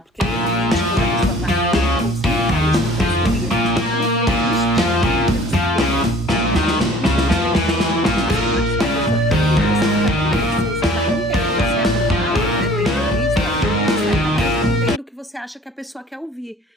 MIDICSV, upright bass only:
0, 0, Header, 1, 2, 480
1, 0, Start_track
1, 0, Tempo, 505902
1, 206, Time_signature, 4, 2, 24, 8
1, 14202, End_track
2, 0, Start_track
2, 0, Title_t, "Upright bass"
2, 0, Program_c, 0, 32
2, 202, Note_on_c, 0, 34, 96
2, 649, Note_off_c, 0, 34, 0
2, 691, Note_on_c, 0, 41, 95
2, 911, Note_off_c, 0, 41, 0
2, 923, Note_on_c, 0, 34, 95
2, 1146, Note_off_c, 0, 34, 0
2, 1168, Note_on_c, 0, 34, 82
2, 1389, Note_off_c, 0, 34, 0
2, 1399, Note_on_c, 0, 41, 91
2, 1624, Note_off_c, 0, 41, 0
2, 1641, Note_on_c, 0, 37, 101
2, 1865, Note_off_c, 0, 37, 0
2, 1884, Note_on_c, 0, 34, 66
2, 2106, Note_off_c, 0, 34, 0
2, 2123, Note_on_c, 0, 34, 86
2, 2346, Note_off_c, 0, 34, 0
2, 2362, Note_on_c, 0, 39, 91
2, 2585, Note_off_c, 0, 39, 0
2, 2600, Note_on_c, 0, 34, 72
2, 2824, Note_off_c, 0, 34, 0
2, 2846, Note_on_c, 0, 41, 96
2, 3067, Note_off_c, 0, 41, 0
2, 3090, Note_on_c, 0, 34, 87
2, 3309, Note_off_c, 0, 34, 0
2, 3329, Note_on_c, 0, 34, 87
2, 3548, Note_off_c, 0, 34, 0
2, 3567, Note_on_c, 0, 46, 88
2, 4010, Note_off_c, 0, 46, 0
2, 4052, Note_on_c, 0, 34, 97
2, 4492, Note_off_c, 0, 34, 0
2, 4522, Note_on_c, 0, 41, 92
2, 4744, Note_off_c, 0, 41, 0
2, 4770, Note_on_c, 0, 34, 91
2, 4988, Note_off_c, 0, 34, 0
2, 5011, Note_on_c, 0, 34, 78
2, 5229, Note_off_c, 0, 34, 0
2, 5244, Note_on_c, 0, 41, 98
2, 5465, Note_off_c, 0, 41, 0
2, 5489, Note_on_c, 0, 37, 96
2, 5708, Note_off_c, 0, 37, 0
2, 5723, Note_on_c, 0, 34, 78
2, 5944, Note_off_c, 0, 34, 0
2, 5964, Note_on_c, 0, 34, 94
2, 6185, Note_off_c, 0, 34, 0
2, 6209, Note_on_c, 0, 39, 98
2, 6427, Note_off_c, 0, 39, 0
2, 6444, Note_on_c, 0, 34, 76
2, 6665, Note_off_c, 0, 34, 0
2, 6687, Note_on_c, 0, 37, 92
2, 6906, Note_off_c, 0, 37, 0
2, 6922, Note_on_c, 0, 41, 97
2, 7143, Note_off_c, 0, 41, 0
2, 7162, Note_on_c, 0, 40, 89
2, 7607, Note_off_c, 0, 40, 0
2, 7636, Note_on_c, 0, 34, 85
2, 7860, Note_off_c, 0, 34, 0
2, 7878, Note_on_c, 0, 34, 89
2, 8102, Note_off_c, 0, 34, 0
2, 8113, Note_on_c, 0, 34, 75
2, 8339, Note_off_c, 0, 34, 0
2, 8357, Note_on_c, 0, 37, 86
2, 8581, Note_off_c, 0, 37, 0
2, 8602, Note_on_c, 0, 34, 74
2, 8824, Note_off_c, 0, 34, 0
2, 8833, Note_on_c, 0, 39, 94
2, 9059, Note_off_c, 0, 39, 0
2, 9085, Note_on_c, 0, 32, 88
2, 9529, Note_off_c, 0, 32, 0
2, 9564, Note_on_c, 0, 39, 74
2, 9785, Note_off_c, 0, 39, 0
2, 9801, Note_on_c, 0, 34, 94
2, 10024, Note_off_c, 0, 34, 0
2, 10038, Note_on_c, 0, 34, 85
2, 10262, Note_off_c, 0, 34, 0
2, 10280, Note_on_c, 0, 40, 88
2, 10504, Note_off_c, 0, 40, 0
2, 10509, Note_on_c, 0, 34, 74
2, 10738, Note_off_c, 0, 34, 0
2, 10761, Note_on_c, 0, 41, 90
2, 10985, Note_off_c, 0, 41, 0
2, 11001, Note_on_c, 0, 34, 80
2, 11225, Note_off_c, 0, 34, 0
2, 11244, Note_on_c, 0, 34, 77
2, 11467, Note_off_c, 0, 34, 0
2, 11485, Note_on_c, 0, 41, 86
2, 11707, Note_off_c, 0, 41, 0
2, 11721, Note_on_c, 0, 34, 80
2, 11945, Note_off_c, 0, 34, 0
2, 11956, Note_on_c, 0, 34, 77
2, 12183, Note_off_c, 0, 34, 0
2, 12197, Note_on_c, 0, 37, 98
2, 12423, Note_off_c, 0, 37, 0
2, 12438, Note_on_c, 0, 34, 80
2, 12664, Note_off_c, 0, 34, 0
2, 12680, Note_on_c, 0, 39, 89
2, 12905, Note_off_c, 0, 39, 0
2, 12928, Note_on_c, 0, 32, 81
2, 13373, Note_off_c, 0, 32, 0
2, 13409, Note_on_c, 0, 39, 82
2, 13630, Note_off_c, 0, 39, 0
2, 13644, Note_on_c, 0, 34, 85
2, 13868, Note_off_c, 0, 34, 0
2, 13886, Note_on_c, 0, 34, 82
2, 14109, Note_off_c, 0, 34, 0
2, 14126, Note_on_c, 0, 40, 88
2, 14202, Note_off_c, 0, 40, 0
2, 14202, End_track
0, 0, End_of_file